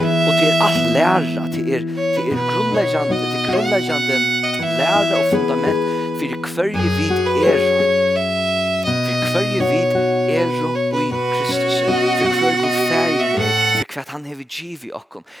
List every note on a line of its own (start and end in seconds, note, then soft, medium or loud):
0.00 2.33 E3 medium
0.00 0.75 B3 medium
0.00 2.33 G#4 medium
0.00 1.54 E5 loud
0.75 3.08 B3 medium
1.53 2.40 E4 soft
1.95 2.18 C#5 medium
2.17 2.34 B4 medium
2.31 4.59 B2 medium
2.31 2.76 B4 medium
2.71 3.09 D#4 soft
2.71 3.13 C#5 medium
3.09 5.31 B3 soft
3.09 4.67 D#4 soft
3.09 3.47 F#4 medium
3.09 3.55 D#5 medium
3.48 4.67 F#4 soft
3.53 3.88 F#5 medium
3.88 4.45 F#5 medium
4.43 4.55 D#5 medium
4.53 4.64 F#5 medium
4.59 6.75 E3 medium
4.59 5.17 E5 medium
4.95 5.31 E4 soft
5.15 5.35 C#5 medium
5.32 6.82 B3 medium
5.32 6.82 E4 soft
5.32 5.66 G#4 medium
5.32 6.40 B4 medium
5.67 7.13 G#4 medium
6.74 8.87 F#2 medium
6.74 7.28 G#4 medium
7.10 7.46 F#4 medium
7.27 7.44 B4 medium
7.43 8.95 C#4 medium
7.43 8.18 C#5 medium
7.47 9.22 F#4 medium
7.47 7.79 G#4 medium
7.80 8.94 G#4 medium
8.16 8.84 E5 medium
8.84 11.10 B2 medium
8.84 9.62 D#5 medium
9.22 9.59 D#4 medium
9.59 11.52 B3 soft
9.59 11.48 D#4 medium
9.59 9.94 F#4 medium
9.59 10.39 C#5 medium
9.95 11.88 F#4 soft
10.37 10.77 B4 medium
10.75 10.91 C#5 medium
10.92 11.10 B4 medium
11.11 13.36 B2 medium
11.11 13.38 F#4 medium
11.11 11.53 B4 medium
11.49 11.87 C#4 soft
11.49 11.89 C#5 medium
11.87 13.44 B3 soft
11.87 13.74 C#4 soft
11.87 12.23 F#4 medium
11.87 12.27 D#5 medium
12.24 13.44 F#4 medium
12.24 12.65 F#5 medium
12.63 13.21 D#5 medium
13.19 13.38 E5 medium
13.37 13.82 A2 medium
13.37 13.82 A4 loud
13.37 13.82 F#5 loud
13.75 13.82 E4 soft